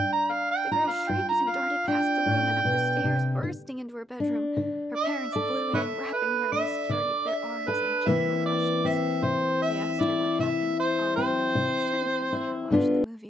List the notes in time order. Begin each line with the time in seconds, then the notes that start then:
Already playing: G2 D4 G5
0.13 A#5
0.31 F5
0.51 G5
0.71 F4 A#5
0.90 F5
1.09 G2 G5
1.29 A#5
1.49 F5
1.88 D4 G5
2.26 A2
2.65 B2
3.04 C3
3.43 D3
4.20 D4
4.57 D3
4.97 E5
5.34 A4 D5
5.73 D3 B4 C#5 E5
6.13 B4
6.52 D4 E5
6.89 D3 D5
7.28 E5
7.68 A4 B4
8.07 C3 E3 A#3 C4 E4 E5
8.46 D5
8.85 C4 E5
9.23 C3 C5
9.62 E5
10.01 E4 D5
10.39 C3 E5
10.80 C5
11.16 C4 C5
11.55 C3
12.33 E4
12.71 G2 D3 B3 D4 F4